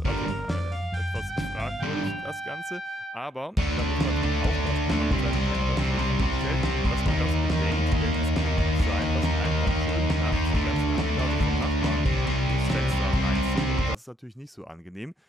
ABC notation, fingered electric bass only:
X:1
M:4/4
L:1/8
Q:1/4=138
K:Dphr
V:1 name="Fingered electric bass" clef=bass
G,,, G,,, F,,2 F,, G,,, G,,, G,,, | z8 | D,, D,, D,, D,, D,, D,, D,, C,, | C,, C,, C,, C,, C,, C,, C,, C,, |
E,, E,, E,, E,, E,, E,, E,, E,, | E,, E,, E,, E,, E,, E,, E,, E,, | D,, D,, D,, D,, D,, D,, D,, C,, | C,, C,, C,, C,, C,, C,, C,, C,, |]